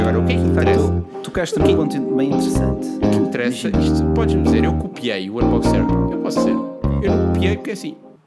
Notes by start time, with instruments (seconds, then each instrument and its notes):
Already playing: fingered electric bass F2, fm electric piano F3 G#3 C4 D#4 G4
0.65 fm electric piano F3 G#3 C4 D#4 G4
1.36 muted fingered electric bass stroke
1.60 fingered electric bass F2, fm electric piano F3 G#3 C4 D#4 G4
2.30 fm electric piano F3 G#3 C4 D#4 G4
2.55 fingered electric bass C2
3.02 fingered electric bass G#2, fm electric piano F3 G#3 C4 D#4 G4
3.73 fingered electric bass D#2, fm electric piano F3 A#3 C#4 D#4 G4
4.45 fm electric piano F3 A#3 C#4 D#4 G4
5.40 fingered electric bass A#1, fm electric piano F3 A#3 C#4 D#4 G4
5.64 fingered electric bass A#1, fm electric piano F3 A#3 C#4 D#4 A#4
5.89 fingered electric bass A#1
6.35 fm electric piano F3 A#3 C#4 D#4 C5
6.84 fingered electric bass C#2
7.05 fingered electric bass F2, fm electric piano F3 G#3 C4 D#4
7.09 fm electric piano G4